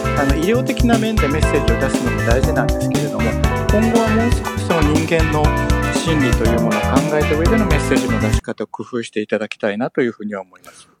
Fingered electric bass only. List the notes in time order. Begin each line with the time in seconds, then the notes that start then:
0.04 C2
0.17 C3
0.42 muted fingered electric bass stroke
0.55 C3
0.80 B2
0.93 C3
1.18 C2
1.31 E1
1.43 A1
1.68 A1
2.06 A1
2.19 A2
2.43 D2
2.56 D3
2.82 C3
2.94 D3
3.19 D2
3.32 D2
3.44 G1
3.69 G1
4.06 G1
4.19 G2
4.45 muted fingered electric bass stroke
4.57 G2
4.82 F#2
4.94 G2
5.19 G1
5.32 F#1
5.45 B1
5.70 B1
6.07 B1
6.20 B2
6.45 E2
6.58 E3
6.83 E2
6.96 E3
7.21 E2
7.33 E1
7.46 A1
7.70 A1
8.09 A1
8.21 A2